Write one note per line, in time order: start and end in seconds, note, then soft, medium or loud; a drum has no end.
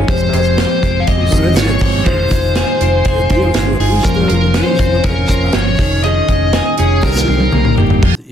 0.00 0.32 G#3 soft
0.00 0.13 C#4 medium
0.07 0.29 F1 loud
0.07 0.31 F3 medium
0.07 2.06 F3 medium
0.07 0.31 G#3 medium
0.07 0.32 C4 medium
0.07 0.33 G4 medium
0.07 0.33 C5 medium
0.07 kick loud
0.07 closed hi-hat medium
0.32 0.63 F1 medium
0.32 0.81 F3 medium
0.32 0.83 G#3 medium
0.32 1.57 G#3 medium
0.32 0.83 C4 medium
0.32 0.83 G4 medium
0.32 1.03 C5 medium
0.32 closed hi-hat medium
0.57 1.06 G4 medium
0.57 snare loud
0.57 closed hi-hat medium
0.82 1.03 F1 medium
0.82 1.30 F3 medium
0.82 1.32 G#3 medium
0.82 2.81 C4 medium
0.82 1.33 C4 medium
0.82 1.33 G4 medium
0.82 kick medium
0.82 closed hi-hat medium
1.00 1.07 F5 medium
1.07 1.28 F1 medium
1.07 1.81 G4 medium
1.07 1.55 D#5 medium
1.07 kick medium
1.07 closed hi-hat medium
1.31 1.57 F1 loud
1.31 1.55 F3 medium
1.31 1.56 G#3 medium
1.31 1.56 C4 medium
1.31 1.57 G4 medium
1.31 kick medium
1.31 closed hi-hat medium
1.56 1.77 G#1 medium
1.56 1.80 F3 medium
1.56 1.81 G#3 medium
1.56 2.12 G#3 medium
1.56 1.82 C4 medium
1.56 1.82 G4 medium
1.56 2.05 C#5 medium
1.56 snare loud
1.56 closed hi-hat medium
1.81 2.02 G1 medium
1.81 2.04 F3 medium
1.81 2.04 G#3 medium
1.81 2.06 C4 medium
1.81 2.12 G4 medium
1.81 2.06 G4 medium
1.81 kick medium
1.81 open hi-hat medium
2.05 2.27 F1 medium
2.05 4.04 D#3 medium
2.05 2.31 F3 medium
2.05 2.29 G#3 medium
2.05 2.29 D#4 medium
2.05 2.30 F4 medium
2.05 3.51 C5 medium
2.05 2.31 C5 medium
2.05 kick loud
2.05 closed hi-hat medium
2.30 2.62 F1 medium
2.30 2.78 G#3 medium
2.30 3.54 G#3 medium
2.30 2.79 D#4 medium
2.30 2.81 F4 medium
2.30 2.82 C5 medium
2.30 kick medium
2.30 closed hi-hat medium
2.55 3.05 G#4 medium
2.55 snare loud
2.55 closed hi-hat medium
2.79 3.01 F1 medium
2.79 3.28 G#3 medium
2.79 3.31 C4 medium
2.79 3.29 D#4 medium
2.79 3.31 F4 medium
2.79 3.32 C5 medium
2.79 closed hi-hat medium
3.05 3.79 G#4 medium
3.05 kick medium
3.05 closed hi-hat medium
3.30 3.51 F1 loud
3.30 3.53 G#3 medium
3.30 4.11 C4 medium
3.30 3.54 D#4 medium
3.30 3.54 F4 medium
3.30 3.55 C5 medium
3.30 kick medium
3.30 closed hi-hat medium
3.54 3.75 G1 medium
3.54 3.78 G#3 medium
3.54 4.10 G#3 medium
3.54 3.79 D#4 medium
3.54 3.80 F4 medium
3.54 3.81 C5 medium
3.54 snare medium
3.54 closed hi-hat medium
3.79 4.00 G1 medium
3.79 4.05 G#3 medium
3.79 4.05 D#4 medium
3.79 4.05 F4 medium
3.79 4.10 G#4 medium
3.79 4.06 C5 medium
3.79 open hi-hat medium
4.04 4.25 F1 medium
4.04 4.28 F3 medium
4.04 4.30 F3 medium
4.04 4.28 A#3 medium
4.04 4.30 C#4 medium
4.04 4.30 F4 medium
4.04 4.28 A#4 medium
4.04 4.31 C5 medium
4.04 kick loud
4.04 closed hi-hat medium
4.29 4.60 F1 medium
4.29 5.53 F3 medium
4.29 4.77 A#3 medium
4.29 4.79 C#4 medium
4.29 4.80 F4 medium
4.29 4.55 A#4 medium
4.29 4.80 C5 medium
4.29 closed hi-hat medium
4.54 5.04 C#4 medium
4.54 5.06 C5 medium
4.54 snare loud
4.54 closed hi-hat medium
4.79 5.00 F1 medium
4.79 5.28 A#3 medium
4.79 5.28 C4 medium
4.79 5.29 C#4 medium
4.79 5.29 F4 medium
4.79 5.30 C5 medium
4.79 kick medium
4.79 closed hi-hat medium
5.04 5.25 F1 loud
5.04 5.84 C#4 medium
5.04 5.27 A#4 medium
5.04 kick medium
5.04 closed hi-hat medium
5.28 5.49 F1 loud
5.28 5.52 A#3 medium
5.28 5.84 C4 medium
5.28 5.53 C#4 medium
5.28 5.54 F4 medium
5.28 5.55 A#4 medium
5.28 5.55 C5 medium
5.28 kick medium
5.28 closed hi-hat medium
5.53 5.75 G1 medium
5.53 5.79 F3 medium
5.53 5.79 A#3 medium
5.53 5.78 C#4 soft
5.53 5.80 F4 medium
5.53 5.80 C5 medium
5.53 6.03 C#5 loud
5.53 snare loud
5.53 closed hi-hat medium
5.78 6.20 F1 medium
5.78 6.04 D#3 medium
5.78 6.02 F3 medium
5.78 6.03 C#4 medium
5.78 6.03 D#4 medium
5.78 6.04 G#4 medium
5.78 kick loud
5.78 open hi-hat medium
6.04 7.03 D#3 medium
6.04 6.27 F3 medium
6.04 6.28 C#4 medium
6.04 6.29 D#4 medium
6.04 6.29 G#4 medium
6.04 6.74 D#5 medium
6.04 closed hi-hat medium
6.28 6.59 F1 medium
6.28 6.77 F3 soft
6.28 7.08 G#3 medium
6.28 6.77 C#4 medium
6.28 6.78 D#4 medium
6.28 6.79 G#4 medium
6.28 kick medium
6.28 closed hi-hat medium
6.53 7.08 G#4 medium
6.53 snare medium
6.53 closed hi-hat medium
6.78 6.99 F1 medium
6.78 7.03 F3 medium
6.78 7.03 C#4 medium
6.78 7.08 C#4 medium
6.78 7.03 D#4 medium
6.78 7.02 G#4 medium
6.78 7.04 G#4 medium
6.78 closed hi-hat medium
7.02 7.24 C2 medium
7.02 7.28 C3 medium
7.02 8.02 D#3 medium
7.02 7.27 G3 medium
7.02 7.27 A#3 medium
7.02 7.28 D#4 medium
7.02 7.29 G4 medium
7.02 7.74 A#4 medium
7.02 kick medium
7.02 snare soft
7.15 snare soft
7.28 7.49 C2 medium
7.28 7.51 G3 medium
7.28 7.52 A#3 medium
7.28 8.15 C4 medium
7.28 7.53 D#4 medium
7.28 7.54 G4 medium
7.28 high tom medium
7.40 high tom medium
7.52 7.73 C2 medium
7.52 7.76 G3 medium
7.52 8.08 A#3 medium
7.52 7.77 A#3 medium
7.52 7.78 D#4 medium
7.52 7.79 G4 soft
7.52 mid tom medium
7.65 mid tom medium
7.77 7.98 G1 medium
7.77 8.02 G3 medium
7.77 8.03 A#3 medium
7.77 8.04 D#4 medium
7.77 8.07 G4 medium
7.77 8.04 G4 medium
7.77 floor tom medium
7.90 floor tom medium
8.03 8.15 F1 loud
8.03 8.15 F3 medium
8.03 kick loud
8.03 crash medium